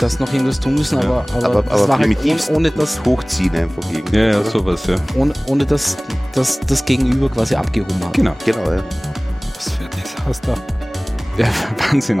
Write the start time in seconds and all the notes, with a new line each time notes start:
Already playing: G3 B3 D4 F#4 G4 B4 F#5 F#6
0.01 kick, clap, closed hi-hat, cabasa
0.14 cabasa
0.25 G3 B3 D4 B4 F#5, open hi-hat, high conga
0.38 F#4 G4 B4, closed hi-hat, cabasa
0.52 G1, kick, closed hi-hat, cabasa
0.64 F#4 G4 B4, cabasa
0.77 G1, open hi-hat
0.89 G2, muted clean electric guitar stroke, closed hi-hat, cabasa
1.02 F#4 G4 B4, kick, clap, closed hi-hat, high conga, cabasa
1.15 D2, cabasa
1.28 G1, muted clean electric guitar stroke, open hi-hat
1.41 closed hi-hat, cabasa
1.53 G2 G3 B3 D4 B4 F#5, muted clean electric guitar stroke, kick, closed hi-hat, cabasa
1.66 muted clean electric guitar stroke, high conga, cabasa
1.79 B2, clap, open hi-hat
1.91 F#4 G4 C#5, closed hi-hat, cabasa
2.04 kick, clap, closed hi-hat, cabasa
2.17 cabasa
2.29 G3 B3 D4 B4 F#5, open hi-hat
2.42 F#4 G4 B4, closed hi-hat, cabasa
2.55 G1, kick, closed hi-hat, cabasa
2.67 F#4 G4 B4, cabasa
2.80 G3 B3 D4 D5 F#5, open hi-hat
2.93 D2, muted clean electric guitar stroke, closed hi-hat, cabasa
3.06 D2 F#4 G4 B4, kick, clap, closed hi-hat, high conga, cabasa
3.19 G3 B3 D4 B4 F#5, cabasa
3.31 D2, muted clean electric guitar stroke, open hi-hat
3.44 G1, closed hi-hat, cabasa
3.56 D2 A3 D4 F#4 F#5 C#6, muted clean electric guitar stroke, kick, closed hi-hat, cabasa
3.69 muted clean electric guitar stroke, high conga, cabasa
3.82 F#2, open hi-hat
3.95 D4 F#4 C#5, closed hi-hat, high bongo, cabasa
4.07 kick, clap, closed hi-hat, cabasa
4.22 cabasa
4.32 A3 D4 F#4 C#6, open hi-hat, high conga
4.46 D4 F#4 C#5, closed hi-hat, high bongo, cabasa
4.58 D1, kick, closed hi-hat, cabasa
4.71 D4 F#4 C#5, cabasa
4.84 D1, open hi-hat, low conga
4.96 D2, muted clean electric guitar stroke, closed hi-hat, cabasa
5.09 D4 F#4 C#5, kick, clap, closed hi-hat, high conga, cabasa
5.22 A1, low conga, cabasa
5.35 D1, muted clean electric guitar stroke, open hi-hat
5.48 closed hi-hat, cabasa
5.59 D2 A3 D4 F#4 C#5, muted clean electric guitar stroke, kick, closed hi-hat, cabasa
5.73 muted clean electric guitar stroke, high conga, cabasa
5.86 F#2, clap, open hi-hat
5.98 D4 F#4 C#5, closed hi-hat, cabasa
6.11 kick, clap, closed hi-hat, cabasa
6.24 cabasa
6.35 A3 D4 F#4 C#6, open hi-hat
6.49 D4 F#4 C#5, closed hi-hat, high bongo, cabasa
6.62 D1, kick, closed hi-hat, cabasa
6.74 D4 F#4 D5, cabasa
6.88 F#2, open hi-hat
7.00 A1, muted clean electric guitar stroke, closed hi-hat, cabasa
7.12 D4 F#4 D5, kick, clap, closed hi-hat, high conga, cabasa
7.26 A1, cabasa
7.38 D2, muted clean electric guitar stroke, open hi-hat, low conga
7.51 D2, closed hi-hat, low conga, cabasa
7.63 D2 A3 D4 F#4 C#6, muted clean electric guitar stroke, kick, closed hi-hat, cabasa
7.76 muted clean electric guitar stroke, high conga, cabasa
7.89 F#2, open hi-hat
8.01 D4 F#4 C#5, closed hi-hat, high bongo, cabasa
8.14 kick, clap, closed hi-hat, cabasa
8.27 cabasa
8.39 A3 D4 F#4 C#5, open hi-hat, high conga
8.52 D4 F#4 C#5, closed hi-hat, high bongo, cabasa
8.65 D1, kick, closed hi-hat, cabasa
8.78 D4 F#4 C#5, cabasa
8.90 D1, open hi-hat, low conga
9.03 D2, muted clean electric guitar stroke, closed hi-hat, cabasa
9.16 D4 F#4 C#5, kick, clap, closed hi-hat, high conga, cabasa
9.29 A1, low conga, cabasa
9.41 D1, muted clean electric guitar stroke, open hi-hat
9.55 closed hi-hat, cabasa
9.66 D2 A3 D4 F#4 C#5, muted clean electric guitar stroke, kick, closed hi-hat, cabasa
9.79 muted clean electric guitar stroke, high conga, cabasa
9.92 F#2, clap, open hi-hat
10.05 D4 F#4 C#5, closed hi-hat, cabasa
10.18 kick, clap, closed hi-hat, cabasa
10.31 cabasa
10.43 A3 D4 F#4 C#5, kick, open hi-hat
10.56 D4 F#4 C#5, closed hi-hat, high bongo, low conga, cabasa
10.68 D1, kick, closed hi-hat, cabasa
10.81 D4 F#4 C#5, cabasa
10.94 F#2 A3 D4 F#4, open hi-hat
11.07 A1, muted clean electric guitar stroke, closed hi-hat, cabasa
11.19 A1 D4 F#4 C#5, kick, clap, closed hi-hat, high conga, cabasa
11.32 F#2 A3 D4 F#4 C#6, cabasa
11.45 D2, muted clean electric guitar stroke, open hi-hat, low conga
11.57 closed hi-hat, low conga, cabasa
11.70 G3 B3 D4 F#4 B4 F#5 B5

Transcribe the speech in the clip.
Das noch irgendwas tun müssen, Ja. aber, aber, Aber, das aber war halt ohne, ohne, dass, Hochziehen einfach irgendwas, ja, ja, oder? sowas, ja. ohne, ohne dass, dass das Gegenüber quasi abgehoben hat. Genau. Genau, ja. Was für das hast du? Ja, Wahnsinn.